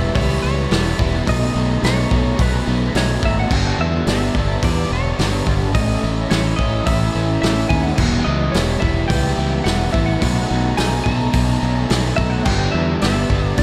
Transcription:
Already playing: E3 G3 B3 E4 E5
0.14 C#2 E3 G3 B3 E4 C#5, kick, open hi-hat
0.42 C#2 G3 B3 E4 C#5
0.71 E1 E3 G3 B3 E4, snare, open hi-hat
0.98 E1 G3 B3 E4, kick
1.26 B1 B2 F#3 A3 D#4 D#5, kick, open hi-hat
1.54 B1 F#3 A3 D#4
1.82 B1 B2 F#3 A3 D#4 C#5, snare, open hi-hat
2.09 B1 F#3 A3 D#4, kick
2.37 B1 B2 F#3 A3 D#4, kick, open hi-hat
2.41 B4
2.66 B1 F#3 A3 D#4
2.94 B1 B2 F#3 A3 D#4 C#5, snare, open hi-hat
3.21 G#1 F#3 A3 D#4, kick
3.25 E5
3.39 F#5
3.50 G1 G2 D3 G3 B3 D4 G5, kick, crash
3.78 E2 G3 B3 D4 E5
4.06 G1 D3 G3 B3 D4 E5, snare, open hi-hat
4.35 G1 G3 B3 D4, kick
4.62 E2 G2 D3 G3 B3 D4 D5, kick, open hi-hat
4.90 E1 G3 B3 D4 C#5
5.18 G1 D3 G3 B3 D4, snare, open hi-hat
5.46 G1 G3 B3 D4, kick
5.73 A1 A2 E3 A3 C#4 E4 D#5, kick, open hi-hat
6.01 A1 A3 C#4 E4
6.30 A1 E3 A3 C#4 E4 C#5, snare, open hi-hat
6.56 A1 C#4 E4 D#5, kick
6.61 A3
6.85 A1 A2 E3 A3 C#4 E4 E5, kick, open hi-hat
7.13 A1 A3 C#4 E4
7.41 A1 E3 A3 C#4 E4 E5, snare, open hi-hat
7.69 D#2 A3 C#4 E4 G#5, kick
7.82 F#5
7.96 E1 E3 G3 B3 E4 E5, kick, crash
8.25 C#2 G3 B3 E4 D#5
8.52 E1 E3 G3 C#5, snare, open hi-hat
8.56 B3 E4
8.80 E1 B3 E4 E5, kick
8.85 G3
9.08 C#2 E3 G3 B3 G5, kick, open hi-hat
9.12 E4
9.37 C#2 G3 B3 E4
9.64 E1 E3 G3 B3 E4 F#5, snare, open hi-hat
9.92 A1 G3 B3 E4 E5, kick
10.06 F#5
10.21 B1 B2 F#3 A3 D#4, kick, open hi-hat
10.49 B1 F#3 A3 D#4
10.77 B1 B2 F#3 A3 D#4 G#5, snare, open hi-hat
11.04 B1 A3 D#4 A5, kick
11.08 F#3
11.32 B1 B2 F#3 A3 D#4, kick, open hi-hat
11.60 B1 F#3 A3 D#4
11.81 G#5
11.89 B1 B2 F#3 A3 D#4, snare, open hi-hat
12.16 B1 F#3 A3 D#4 E5, kick
12.30 F#5
12.45 G1 G2 D3 G3 B3 D4 G5, kick, crash
12.72 E2 B3 D4 E5
12.77 G3
13.02 G1 D3 G3 B3 D4 E5, snare, open hi-hat
13.29 G1 G3 B3 D4, kick
13.47 D5
13.57 E2 G2 D3 G3 D5, kick, open hi-hat

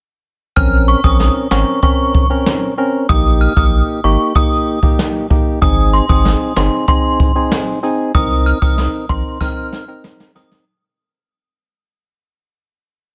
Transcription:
0.56 A#1 C4 C#4 A#4 F6, kick
0.88 C#6
1.04 A#1 C4 C#4 A#4 D#6, kick
1.20 snare
1.51 G#1 C4 C#4 A#4 C#6, cross-stick, snare
1.83 C4 C#4 A#4 C#6, kick
2.15 kick
2.30 C4 C#4 A#4
2.46 cross-stick, snare
2.78 C4 C#4 A#4
3.09 A#1 A#3 D#4 G4 D#6, kick
3.41 F6
3.56 A#1 A#3 D#4 G4 D#6, kick
4.04 G#1 A#3 D#4 G4 C#6
4.35 A#3 D#4 G4 D#6, kick
4.83 A#3 D#4 G4, kick
4.99 cross-stick, snare
5.30 A#3 D#4 G4, kick
5.61 G#1 C4 D#4 G#4 D#6, kick, closed hi-hat
5.93 C6, closed hi-hat
6.09 G#1 C4 D#4 G#4 D#6, kick
6.25 snare, closed hi-hat
6.56 G1 C4 D#4 G#4 C6, cross-stick, snare, closed hi-hat
6.88 C4 D#4 G#4 C6, kick, closed hi-hat
7.20 kick, closed hi-hat
7.35 C4 D#4 G#4
7.51 cross-stick, snare, closed hi-hat
7.83 C4 D#4 G#4, closed hi-hat
8.14 C2 C4 D#4 A#4 D#6, kick, closed hi-hat
8.46 F6, closed hi-hat
8.62 C2 C4 D#4 A#4 D#6, kick
8.78 snare, closed hi-hat
9.09 A#1 C4 D#4 A#4 C6, kick, closed hi-hat
9.41 C4 D#4 A#4 F6, kick, snare
9.73 snare
9.88 C4 D#4 A#4
10.04 snare
10.20 snare
10.35 C4 D#4 A#4 D#6, snare
10.51 snare

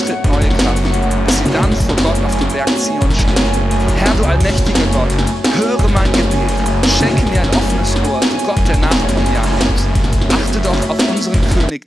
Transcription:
Already playing: A3 F#4 C#5 F#5
0.07 closed hi-hat, cabasa
0.24 F#1, kick, closed hi-hat
0.33 snare, cabasa
0.42 kick, snare, closed hi-hat, cabasa
0.50 snare
0.59 F#1, snare, closed hi-hat
0.68 cabasa
0.76 closed hi-hat, cabasa
0.85 snare, closed hi-hat
0.94 closed hi-hat
1.02 cabasa
1.11 closed hi-hat, cabasa
1.28 snare, closed hi-hat
1.37 cabasa
1.45 F#1, snare, closed hi-hat, cabasa
1.50 snare, closed hi-hat
1.55 snare, closed hi-hat
1.63 F#1 G#5, kick, closed hi-hat
1.72 snare, cabasa
1.80 kick, closed hi-hat, cabasa
1.89 snare
1.97 F#1, snare, closed hi-hat
2.06 cabasa
2.15 closed hi-hat, cabasa
2.32 F#1, closed hi-hat
2.41 snare, closed hi-hat, cabasa
2.50 closed hi-hat, cabasa
2.59 closed hi-hat
2.67 snare, closed hi-hat
2.76 snare, cabasa
2.84 closed hi-hat, cabasa
3.01 F#1, kick, closed hi-hat
3.10 snare, closed hi-hat, cabasa
3.19 kick, snare, closed hi-hat, cabasa
3.27 snare, closed hi-hat
3.36 F#1, snare, closed hi-hat
3.45 snare, closed hi-hat, cabasa
3.54 closed hi-hat, cabasa
3.71 F#1, closed hi-hat
3.80 snare, cabasa
3.88 kick, snare, closed hi-hat, cabasa
3.97 snare, closed hi-hat
4.06 snare, closed hi-hat
4.14 kick, cabasa
4.23 C#2, closed hi-hat, cabasa
4.40 F#1 G#5, kick, closed hi-hat, crash, ride
4.49 snare, cabasa
4.58 kick, closed hi-hat, ride, cabasa
4.67 snare
4.74 F#1, snare, closed hi-hat, ride
4.84 cabasa
4.92 closed hi-hat, ride, cabasa
5.10 F#1, closed hi-hat, ride
5.19 snare, closed hi-hat, cabasa
5.27 closed hi-hat, ride, cabasa
5.36 closed hi-hat
5.44 snare, closed hi-hat, ride
5.53 snare, cabasa
5.62 closed hi-hat, ride, cabasa
5.79 F#1, kick, closed hi-hat, ride
5.88 snare, closed hi-hat, cabasa
5.97 kick, snare, closed hi-hat, ride, cabasa
6.05 snare
6.14 F#1, snare, closed hi-hat, ride
6.23 cabasa
6.31 closed hi-hat, ride, cabasa
6.40 closed hi-hat
6.49 closed hi-hat, ride
6.57 snare, cabasa
6.66 closed hi-hat, ride, cabasa
6.83 snare, closed hi-hat, ride
6.92 cabasa
7.00 F#1, snare, closed hi-hat, ride, cabasa
7.05 snare, closed hi-hat
7.09 snare, closed hi-hat
7.18 F#1, kick, closed hi-hat, ride
7.27 snare, cabasa
7.35 kick, closed hi-hat, ride, cabasa
7.44 snare
7.52 F#1, snare, closed hi-hat, ride
7.61 cabasa
7.70 closed hi-hat, ride, cabasa
7.87 F#1, closed hi-hat, ride
7.96 snare, cabasa
8.05 closed hi-hat, ride, cabasa
8.14 closed hi-hat
8.22 snare, closed hi-hat, ride
8.31 snare, cabasa
8.39 closed hi-hat, ride, cabasa
8.57 F#1, kick, closed hi-hat, ride
8.65 snare, closed hi-hat, cabasa
8.74 kick, closed hi-hat, ride, cabasa
8.82 snare
8.91 E1, snare, closed hi-hat, ride
9.00 cabasa
9.09 F#1, closed hi-hat, ride, cabasa
9.17 snare
9.26 closed hi-hat, ride
9.35 snare, cabasa
9.43 snare, closed hi-hat, ride, cabasa
9.47 snare, closed hi-hat
9.52 snare, closed hi-hat
9.56 snare, closed hi-hat
9.60 F#1, snare, closed hi-hat, ride
9.69 kick, cabasa
9.78 closed hi-hat, ride, cabasa
9.95 F#1 E5, kick, closed hi-hat, ride
10.04 snare, cabasa
10.13 kick, closed hi-hat, ride, cabasa
10.21 snare
10.29 F#1, snare, closed hi-hat, ride
10.39 cabasa
10.47 closed hi-hat, ride, cabasa
10.64 F#1, closed hi-hat, ride
10.73 snare, closed hi-hat, cabasa
10.82 closed hi-hat, ride, cabasa
10.91 closed hi-hat
10.99 snare, closed hi-hat, ride
11.08 snare, cabasa
11.17 closed hi-hat, ride, cabasa
11.34 F#1, kick, closed hi-hat, ride
11.43 snare, cabasa
11.51 kick, snare, closed hi-hat, ride, cabasa
11.60 snare

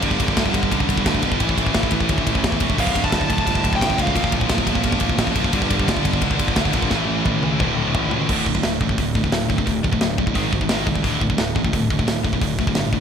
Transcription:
0.02 G1 G2 D3 G3, kick, ride
0.10 G2 D3, kick
0.18 G1 G2 D3, kick, ride
0.25 G2 D3, kick
0.32 G2 D3
0.37 G1, kick, snare, ride
0.41 G2 D3
0.46 G2 D3, kick
0.54 G1 G2 D3, kick, ride
0.63 G2 D3, kick
0.71 C#2 G2 D3, kick, ride
0.78 G2 D3, kick
0.86 G1 G2 D3, kick, ride
0.95 G2 D3, kick
1.01 G2 D3
1.06 D2 G2, kick, snare, ride
1.10 D3
1.15 G2 D3, kick
1.23 G1 G2 D3 G3, kick, ride
1.32 G2 D3, kick
1.40 A1 A2 E3 A3, kick, ride
1.47 A2 E3, kick
1.55 A1 A2 E3, kick, ride
1.62 A2 E3
1.66 A2, kick
1.72 A1 E3, kick, snare, ride
1.78 A2 E3
1.83 A2 E3, kick
1.91 A1 A2, kick, ride
1.95 E3
2.01 A2 E3, kick
2.08 D2 A2 E3, kick, ride
2.15 A2 E3, kick
2.24 A1 A2 E3, kick, ride
2.32 A2 E3, kick
2.39 A2 E3
2.43 E2 A2, kick, snare, ride
2.48 E3, kick
2.54 A2 E3
2.60 E1 A2 A3, kick, ride
2.64 E3
2.69 A2 E3, kick
2.77 D1 D2 A2 D3 F5, kick, crash
2.85 D2 A2, kick
2.92 D1 D2 A2, kick, ride
3.00 D2 A2 A5, kick
3.07 D2 A2
3.12 D1 D2 A2, kick, snare, ride
3.21 D2 A2, kick
3.29 D1 D2 A2 A5, kick, ride
3.38 D2 A2, kick
3.47 G1 D2 A2, kick, ride
3.54 D2 A2, kick
3.62 D1 D2 A2, kick, ride
3.70 D2 A2, kick
3.76 D2 A2 G5
3.81 A1 D2, kick, snare, ride
3.85 A2
3.90 D2 A2, kick
3.98 C#2 D2 A2 D3 F5, kick, ride
4.07 D2 A2, kick
4.15 D1 A#2 F3 A#3, kick, ride
4.23 A#2 F3, kick
4.31 D1 A#2 F3, kick, ride
4.38 A#2 F3, kick
4.45 A#2 F3
4.49 D1 A#2, kick, snare, ride
4.54 F3, kick
4.61 A#2 F3
4.67 D1 A#2 F3, kick, ride
4.75 A#2 F3, kick
4.83 G1 A#2 F3, kick, ride
4.92 A#2 F3, kick
4.99 D1 A#2 F3, kick, ride
5.06 A#2 F3, kick
5.14 A1 A#2 F3
5.18 A#2 F3, kick, snare, ride
5.27 A#2 F3, kick
5.35 F#1 A#2 F3 A#3, kick, ride
5.44 A#2 F3, kick
5.53 G1 G2 D3, kick, ride
5.57 G3
5.61 G2 D3, kick
5.68 G1 G2 D3, kick, ride
5.76 G2 D3, kick
5.83 G2 D3
5.88 G1, kick, snare, ride
5.92 G2 D3
5.97 G2 D3, kick
6.05 G1 G2 D3, kick, ride
6.13 G2 D3, kick
6.21 C#2 G2 D3, kick, ride
6.29 G2 D3, kick
6.37 G1 G2 D3, kick, ride
6.45 G2 D3, kick
6.52 G2 D3, snare, ride
6.56 D2, kick
6.61 G2 D3
6.65 G2 D3, kick
6.73 A#1 G2 D3 G3, kick, ride
6.82 G2 D3, kick
6.90 A1 A2 E3 A3, kick, snare
6.98 A2 E3
7.05 A1 A2 E3
7.14 A2 E3
7.21 A2 E3
7.25 A1 E3, kick, high tom
7.30 A2
7.36 A2 E3
7.42 C#2 A2 E3, high tom
7.51 A2 E3
7.60 D1 D2 A2 D3, kick, mid tom
7.67 D2 A2
7.75 D1 D2 A2
7.83 D2 A2
7.89 D2 A2
7.95 A1 D2, kick, floor tom
7.99 A2
8.05 D2 A2
8.11 C#2 D2 A2, floor tom
8.20 D2 A2
8.28 D1 D2 A2 D3, kick, crash
8.46 D2 A2, kick
8.55 D2 A2, kick
8.63 D1 D2 A2, snare, open hi-hat
8.80 A1 D2 A2, kick
8.89 D2 A2, kick
8.98 D1 D2 A2, kick, open hi-hat
9.15 D2 A2, kick
9.24 D2 A2, kick
9.31 D1 D2 A2, snare, open hi-hat
9.49 D2 A2, kick
9.57 D2 A2, kick
9.66 D1 D2 A2, kick, open hi-hat
9.83 D1 D2 A2, kick
9.92 D2 A2, kick
10.00 D1 D2 A2, snare, open hi-hat
10.18 D2 A2, kick
10.26 D2 A2, kick
10.34 G#1 G#2 D#3 G#3, kick, open hi-hat
10.52 G#1 G#2 D#3, kick
10.61 G#2 D#3, kick
10.69 G#1 G#2 D#3 G#3, snare, open hi-hat
10.87 C2 G#2 D#3, kick
10.95 G#2 D#3, kick
11.03 D1 D2 A2 D3, kick, open hi-hat
11.21 D2 A2, kick
11.30 D2 A2, kick
11.38 D1 D2 A2, snare, open hi-hat
11.56 A1 D2 A2, kick
11.64 D2 A2, kick
11.73 D1 D2 A2, kick, open hi-hat
11.90 D2 A2, kick
11.98 D2 A2, kick
12.06 D1 D2 A2, snare, open hi-hat
12.23 D2 A2, kick
12.33 D2 A2, kick
12.41 D1 D2 A2, kick, open hi-hat
12.59 D1 D2 A2, kick
12.67 D2 A2, kick
12.75 G1 D2 A2, snare, open hi-hat
12.93 D2 A2, kick

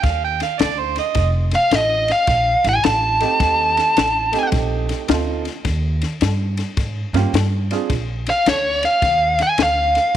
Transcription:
0.03 D#2 F5, kick, snare, ride
0.24 G5
0.40 F5, snare, ride
0.59 D2 D5, snare, ride
0.79 C5
0.96 D#5, snare, ride
1.15 F1, kick, snare, ride
1.51 F5, snare, ride
1.71 A1, snare, ride
1.75 D#5
2.08 F5, snare, ride
2.27 A#1, kick, snare, ride
2.64 A1, snare, ride
2.69 G#5
2.84 A1 A5, snare, ride
3.20 A3 C4 D#4 G4, snare, ride
3.40 D#2, kick, snare, ride
3.77 snare, ride
3.97 A1, snare, ride
4.32 A3 C4 D#4 G4, snare, ride
4.52 A#1, kick, snare, ride
4.89 snare, ride
5.08 D2 A3 C4 D#4 F4, snare, ride
5.45 snare, ride
5.65 D#2, kick, snare, ride
6.02 snare, ride
6.21 G2, snare, ride
6.57 snare, ride
6.77 G#2, kick, snare, ride
7.13 G2 A#3 C#4 F4 G4, snare, ride
7.33 G2, snare, ride
7.71 C4 D4 F4 G#4, snare, ride
7.90 A#1, kick, snare, ride
8.27 F5, snare, ride
8.46 D2 C#5, snare, ride
8.83 F5, snare, ride
9.02 D#2, kick, snare, ride
9.39 G#5, snare, ride
9.58 D2, snare, ride
9.63 F5
9.95 snare, ride

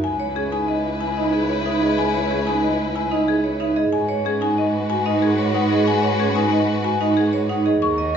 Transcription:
0.03 C#2 E4 B4 G#5
0.20 C#5
0.36 C#4 G#4
0.52 D#4 G#5
0.68 D#5
1.01 E4 G#5
1.17 D#4 D#5
1.33 G#4
1.49 C#5
1.66 D#4 E5
1.82 G#4 D#5
1.98 G#5
2.14 C#5
2.30 C#4 G#4
2.47 D#4 G#5
2.63 D#5
2.95 E4 G#5
3.12 D#4 D#5
3.28 G#4
3.44 C#5
3.60 D#4 E5
3.76 G#4 D#5
3.92 G#2 F#4 B4 G#5
4.09 C#5
4.25 C#4 G#4
4.41 D#4 G#5
4.58 D#5
4.90 F#4 G#5
5.06 D#4 D#5
5.22 G#4
5.38 C#5
5.54 D#4 F#5
5.71 G#4 D#5
5.87 G#5
6.03 C#5
6.19 C#4 G#4
6.36 D#4 G#5
6.52 D#5
6.84 F#4 G#5
7.01 D#4 D#5
7.17 G#4
7.33 C#5
7.50 D#4 F#5
7.66 G#4 D#5
7.82 D#2 F#4 A#4 C#6
7.98 D#5

